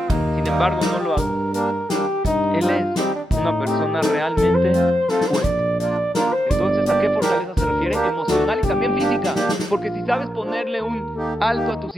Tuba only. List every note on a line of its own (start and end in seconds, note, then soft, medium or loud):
0.10 0.79 D#2 medium
1.17 1.86 G2 medium
2.24 2.93 G2 medium
3.31 4.00 A2 medium
4.37 5.07 F2 loud
5.44 6.13 A#1 medium
6.50 7.20 G1 loud
7.57 8.03 D2 loud
8.27 8.51 D2 medium
8.63 9.33 G1 medium
9.72 10.42 A#1 medium
10.80 11.91 D#2 medium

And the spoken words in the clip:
Sin embargo, no lo hago. Él es una persona realmente fuerte. Entonces, ¿a qué fortaleza se refiere? Emocional y también física. Porque si sabes ponerle un alto a tus